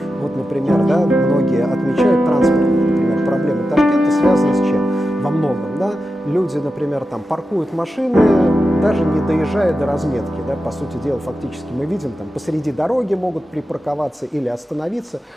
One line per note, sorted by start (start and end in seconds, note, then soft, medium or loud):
0.00 0.68 E3 soft
0.00 0.68 G3 soft
0.00 0.20 B3 medium
0.00 0.69 D4 soft
0.68 1.95 E3 soft
0.68 1.95 G3 soft
0.68 1.95 E4 soft
1.10 2.01 C4 medium
1.98 2.39 B3 medium
2.41 2.83 E3 soft
2.41 2.83 G3 soft
2.41 3.81 C4 medium
2.41 2.83 E4 soft
3.77 4.23 D4 medium
4.23 4.85 G3 soft
4.23 4.86 B3 medium
4.23 4.86 D4 soft
8.14 12.37 E2 soft
8.14 12.34 G3 soft
8.14 12.36 B3 soft
8.14 12.37 D4 soft
8.19 12.39 E4 medium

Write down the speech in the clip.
Вот, например, да, многие отмечают транспортные, например, проблемы Ташкента связаны с чем? Во многом, да, люди, например, там паркуют машины, даже не доезжая до разметки, да, по сути дела, фактически мы видим, там посреди дороги могут припарковаться или остановиться.